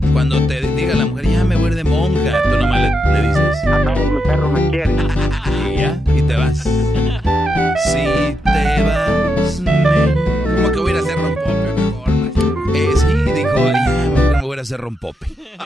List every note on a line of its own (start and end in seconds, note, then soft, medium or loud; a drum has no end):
0.02 0.51 D2 medium
0.02 0.23 D3 medium
0.02 0.23 A3 medium
0.02 0.23 C4 medium
0.02 0.23 F#4 medium
0.02 0.23 A4 medium
0.32 0.44 D3 medium
0.32 0.44 A3 medium
0.32 0.44 C4 medium
0.32 0.44 F#4 medium
0.32 0.44 A4 medium
0.63 0.89 C2 medium
0.63 0.80 D3 medium
0.63 0.80 A3 medium
0.63 0.81 C4 medium
0.63 0.81 F#4 medium
0.63 0.80 A4 medium
0.81 0.92 C4 soft
0.81 0.92 F#4 soft
0.81 0.93 A4 medium
0.93 1.19 B1 medium
0.93 1.04 D3 medium
0.93 1.04 A3 medium
0.93 1.04 C4 medium
0.93 1.04 F#4 medium
0.93 1.05 A4 loud
1.23 1.72 A1 medium
1.23 1.44 E3 medium
1.23 1.44 G3 medium
1.23 1.44 C4 medium
1.23 1.45 E4 medium
1.23 1.44 A4 medium
1.54 1.65 E3 medium
1.54 1.65 G3 medium
1.54 1.65 C4 medium
1.54 1.66 E4 medium
1.54 1.66 A4 medium
1.84 2.32 D2 medium
1.84 2.02 D3 medium
1.84 2.02 A3 medium
1.84 2.02 C4 medium
1.84 2.02 F#4 medium
1.84 2.02 A4 medium
2.03 2.14 C4 soft
2.03 2.14 F#4 soft
2.03 2.14 A4 medium
2.14 2.25 D3 medium
2.14 2.25 A3 medium
2.14 2.26 C4 medium
2.14 2.26 F#4 medium
2.14 2.26 A4 medium
2.33 2.61 D5 medium
2.44 2.93 G1 medium
2.44 2.64 D3 medium
2.44 2.64 F3 medium
2.44 2.64 B3 medium
2.44 2.65 D4 medium
2.44 2.65 G4 medium
2.63 2.72 F5 medium
2.73 2.86 D3 medium
2.73 2.86 F3 medium
2.73 2.86 B3 medium
2.73 2.86 D4 medium
2.73 2.86 G4 medium
2.73 2.95 G5 loud
2.93 3.22 F5 loud
3.03 3.52 D2 medium
3.03 3.22 D3 medium
3.03 3.22 F3 medium
3.03 3.22 B3 medium
3.03 3.22 D4 medium
3.03 3.22 G4 medium
3.23 3.35 B3 soft
3.23 3.35 D4 soft
3.23 3.35 G4 soft
3.23 3.37 F5 medium
3.35 3.46 D3 medium
3.35 3.46 F3 medium
3.35 3.47 B3 medium
3.35 3.47 D4 medium
3.35 3.47 G4 medium
3.35 3.55 D5 medium
3.54 3.68 E5 medium
3.63 4.12 G1 medium
3.63 3.85 D3 medium
3.63 3.85 F3 medium
3.63 3.86 B3 medium
3.63 3.86 D4 medium
3.63 3.86 G4 medium
3.63 3.85 D5 medium
3.83 3.96 C5 medium
3.95 4.06 D3 medium
3.95 4.06 F3 medium
3.95 4.06 B3 medium
3.95 4.06 D4 medium
3.95 4.06 G4 medium
3.95 4.70 B4 medium
4.24 4.73 D2 medium
4.24 4.42 D3 medium
4.24 4.42 F3 medium
4.24 4.43 B3 medium
4.24 4.43 D4 medium
4.24 4.42 G4 medium
4.43 4.55 B3 soft
4.43 4.55 D4 medium
4.43 4.55 G4 soft
4.55 4.66 D3 medium
4.55 4.66 F3 medium
4.55 4.67 B3 medium
4.55 4.67 D4 medium
4.55 4.67 G4 medium
4.85 5.33 G1 medium
4.85 5.05 D3 medium
4.85 5.05 F3 medium
4.85 5.05 B3 medium
4.85 5.05 D4 medium
4.85 5.06 G4 medium
5.15 5.26 D3 medium
5.15 5.27 F3 medium
5.15 5.27 B3 medium
5.15 5.27 D4 medium
5.15 5.27 G4 medium
5.45 5.71 B1 medium
5.45 5.63 D3 medium
5.45 5.63 F3 medium
5.45 5.63 B3 medium
5.45 5.63 D4 medium
5.45 5.62 G4 medium
5.63 5.75 B3 soft
5.63 5.76 D4 soft
5.63 5.75 G4 medium
5.75 6.01 C2 medium
5.75 5.87 D3 medium
5.75 5.87 F3 medium
5.75 5.87 B3 medium
5.75 5.88 D4 medium
5.75 5.87 G4 medium
6.06 6.54 D2 medium
6.06 6.26 D3 medium
6.06 6.26 A3 medium
6.06 6.26 C4 medium
6.06 6.26 F#4 medium
6.06 6.27 A4 medium
6.36 6.47 D3 medium
6.36 6.47 A3 medium
6.36 6.47 C4 medium
6.36 6.48 F#4 medium
6.36 6.47 A4 medium
6.65 7.14 A1 medium
6.65 6.83 D3 medium
6.65 6.83 A3 medium
6.65 6.83 C4 medium
6.65 6.83 F#4 medium
6.65 6.82 A4 medium
6.83 6.94 C4 soft
6.83 6.95 F#4 soft
6.83 6.95 A4 medium
6.95 7.06 D3 medium
6.95 7.07 A3 medium
6.95 7.07 C4 medium
6.95 7.07 F#4 medium
6.95 7.07 A4 medium
7.24 7.73 E2 medium
7.24 7.46 E3 medium
7.24 7.46 B3 medium
7.24 7.46 D4 medium
7.24 7.46 G4 medium
7.24 7.48 A5 loud
7.46 7.60 G5 loud
7.55 7.67 E3 medium
7.55 7.67 B3 medium
7.55 7.67 D4 medium
7.55 7.68 G4 medium
7.55 7.75 F#5 loud
7.75 8.07 E5 loud
7.85 8.34 B1 medium
7.85 8.03 E3 medium
7.85 8.04 B3 medium
7.85 8.04 D4 medium
7.85 8.03 G4 medium
8.05 8.15 B3 soft
8.05 8.15 D4 soft
8.05 8.16 G4 medium
8.05 8.26 D5 medium
8.15 8.26 E3 medium
8.15 8.27 B3 medium
8.15 8.27 D4 medium
8.15 8.27 G4 medium
8.45 8.94 A1 medium
8.45 8.66 E3 medium
8.45 8.66 G3 medium
8.45 8.66 C#4 medium
8.45 8.66 E4 medium
8.45 8.67 A4 medium
8.45 8.63 G5 loud
8.65 8.80 F#5 medium
8.76 8.87 E3 medium
8.76 8.87 G3 medium
8.76 8.88 C#4 medium
8.76 8.88 E4 medium
8.76 8.88 A4 medium
8.76 8.97 E5 medium
8.96 9.30 D5 medium
9.06 9.55 E1 medium
9.06 9.23 E3 medium
9.06 9.24 G3 medium
9.06 9.24 C#4 medium
9.06 9.23 E4 medium
9.06 9.22 A4 medium
9.23 9.36 C#4 soft
9.23 9.36 E4 soft
9.23 9.35 A4 medium
9.28 9.47 C#5 medium
9.36 9.47 E3 medium
9.36 9.47 G3 medium
9.36 9.47 C#4 medium
9.36 9.47 E4 medium
9.36 9.48 A4 medium
9.66 10.14 D2 medium
9.66 9.86 D3 medium
9.66 9.86 A3 medium
9.66 9.86 C4 medium
9.66 9.86 F#4 medium
9.66 9.86 A4 medium
9.66 9.83 E5 loud
9.85 10.05 D5 medium
9.96 10.07 D3 medium
9.96 10.07 A3 medium
9.96 10.07 C4 medium
9.96 10.07 F#4 medium
9.96 10.07 A4 medium
10.06 10.15 C5 medium
10.15 10.47 B4 medium
10.26 10.74 B1 medium
10.26 10.43 B2 medium
10.26 10.43 F#3 medium
10.26 10.43 A3 medium
10.26 10.44 D#4 medium
10.26 10.43 F#4 medium
10.44 10.56 A3 soft
10.44 10.56 D#4 soft
10.44 10.56 F#4 medium
10.44 10.77 A4 medium
10.56 10.67 B2 medium
10.56 10.67 F#3 medium
10.56 10.67 A3 medium
10.56 10.67 D#4 medium
10.56 10.68 F#4 loud
10.75 11.04 G4 medium
10.86 11.34 E2 medium
10.86 11.06 E3 medium
10.86 11.06 B3 medium
10.86 11.06 D4 medium
10.86 11.07 G4 medium
11.05 11.32 B4 medium
11.17 11.27 E3 medium
11.17 11.27 B3 medium
11.17 11.28 D4 medium
11.17 11.28 G4 medium
11.36 11.74 C#5 medium
11.45 11.94 A1 medium
11.45 11.64 E3 medium
11.45 11.64 G3 medium
11.45 11.64 C#4 medium
11.45 11.64 E4 medium
11.45 11.64 A4 medium
11.66 11.76 C#4 soft
11.66 11.76 E4 soft
11.66 11.77 A4 medium
11.77 11.87 E3 medium
11.77 11.87 G3 medium
11.77 11.87 C#4 medium
11.77 11.88 E4 medium
11.77 11.88 A4 medium
12.06 12.22 D2 medium
12.06 12.26 D3 medium
12.06 12.26 A3 medium
12.06 12.26 C4 medium
12.06 12.26 F#4 medium
12.06 12.26 A4 medium
12.22 muted upright bass stroke soft
12.35 12.65 E2 medium
12.35 12.47 D3 medium
12.35 12.47 A3 medium
12.35 12.47 C4 medium
12.35 12.47 F#4 medium
12.35 12.53 G4 medium
12.35 12.47 A4 medium
12.55 12.70 F4 medium
12.65 12.94 F#2 medium
12.65 12.83 D3 medium
12.65 12.84 A3 medium
12.65 12.84 C4 medium
12.65 12.83 F#4 medium
12.65 12.85 F#4 medium
12.65 12.83 A4 medium
12.84 12.94 C4 soft
12.84 12.95 F#4 soft
12.84 13.01 G4 medium
12.84 12.95 A4 soft
12.95 13.24 D2 medium
12.95 13.06 D3 medium
12.95 13.06 A3 medium
12.95 13.06 C4 medium
12.95 13.06 F#4 loud
12.95 13.07 A4 medium
12.99 13.17 A4 medium
13.15 13.29 A#4 medium
13.26 13.55 G2 medium
13.26 13.45 D3 medium
13.26 13.45 F3 medium
13.26 13.45 B3 medium
13.26 13.45 D4 medium
13.26 13.46 G4 medium
13.26 13.46 B4 medium
13.45 13.59 D5 medium
13.55 13.84 B2 medium
13.55 13.66 D3 medium
13.55 13.67 F3 medium
13.55 13.66 B3 medium
13.55 13.66 D4 medium
13.55 13.67 G4 loud
13.55 13.73 E5 medium
13.74 13.88 G5 loud
13.85 14.14 B1 medium
13.85 14.02 D3 medium
13.85 14.03 F3 medium
13.85 14.03 B3 medium
13.85 14.03 D4 medium
13.85 14.02 G4 medium
13.85 14.04 F5 medium
14.03 14.15 B3 soft
14.03 14.16 D4 soft
14.03 14.15 G4 medium
14.03 14.18 A4 medium
14.15 14.40 C2 medium
14.15 14.26 D3 medium
14.15 14.26 F3 medium
14.15 14.26 B3 medium
14.15 14.27 D4 loud
14.15 14.27 G4 loud
14.15 14.33 D5 medium
14.33 14.40 F5 medium